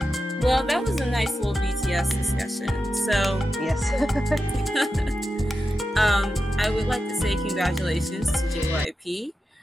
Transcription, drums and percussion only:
0.01 low woodblock, shaker
0.14 shaker
0.30 shaker
0.42 kick, shaker
0.57 low woodblock, shaker
0.70 shaker
0.86 shaker
0.98 finger snap, shaker
1.15 shaker
1.26 low woodblock, shaker
1.43 shaker
1.55 kick, shaker
1.71 shaker
1.83 shaker
1.99 low woodblock, shaker
2.11 finger snap, shaker
2.28 shaker
2.40 shaker
2.56 shaker
2.68 kick, low woodblock, shaker
2.84 shaker
2.97 shaker
3.13 finger snap, shaker
3.25 finger snap, shaker
3.41 low woodblock, shaker
3.53 shaker
3.69 kick, shaker
3.81 kick, shaker
3.98 shaker
4.09 low woodblock, shaker
4.26 shaker
4.37 finger snap, shaker
4.54 shaker
4.66 shaker
4.82 low woodblock, shaker
4.94 kick, shaker
5.10 shaker
5.23 shaker
5.39 shaker
5.51 finger snap, low woodblock, shaker
5.67 shaker
5.79 shaker
5.95 shaker
6.08 kick, shaker
6.23 low woodblock, shaker
6.36 shaker
6.52 shaker
6.64 finger snap, shaker
6.81 shaker
6.92 low woodblock, shaker
7.09 shaker
7.21 kick, shaker
7.37 shaker
7.49 shaker
7.65 finger snap, low woodblock, shaker
7.77 finger snap, shaker
7.94 shaker
8.06 shaker
8.22 kick, shaker
8.34 kick, low woodblock, shaker
8.51 shaker
8.63 shaker
8.79 shaker

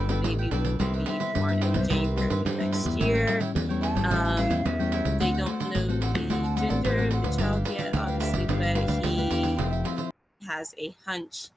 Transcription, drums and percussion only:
0.09 pandeiro
0.24 pandeiro
0.39 pandeiro
0.51 pandeiro
0.65 pandeiro
0.80 pandeiro
0.94 pandeiro
1.06 pandeiro
1.20 pandeiro
1.35 pandeiro
1.49 pandeiro
1.62 pandeiro
1.74 pandeiro
1.90 pandeiro
2.04 pandeiro
2.18 pandeiro
2.30 pandeiro
2.46 pandeiro
2.60 pandeiro
2.73 pandeiro
2.86 pandeiro
3.01 pandeiro
3.15 pandeiro
3.27 pandeiro
3.41 pandeiro
3.56 pandeiro
3.70 pandeiro
3.83 pandeiro
3.97 pandeiro
4.11 pandeiro
4.25 pandeiro
4.37 pandeiro
4.51 pandeiro
4.66 pandeiro
4.80 pandeiro
4.92 pandeiro
5.05 pandeiro
5.20 pandeiro
5.34 pandeiro
5.46 pandeiro
5.60 pandeiro
5.75 pandeiro
5.89 pandeiro
6.02 pandeiro
6.15 pandeiro
6.30 pandeiro
6.44 pandeiro
6.57 pandeiro
6.70 pandeiro
6.85 pandeiro
6.99 pandeiro
7.11 pandeiro
7.24 pandeiro
7.38 pandeiro
7.53 pandeiro
7.65 pandeiro
7.79 pandeiro
7.93 pandeiro
8.08 pandeiro
8.20 pandeiro
8.34 pandeiro
8.49 pandeiro
8.63 pandeiro
8.75 pandeiro
8.88 pandeiro
9.03 pandeiro
9.18 pandeiro
9.31 pandeiro
9.43 pandeiro
9.59 pandeiro
9.73 pandeiro
9.85 pandeiro
9.98 pandeiro

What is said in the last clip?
The baby will be born in January of next year. Um, they don't know the gender of the child yet, obviously, but he has a hunch.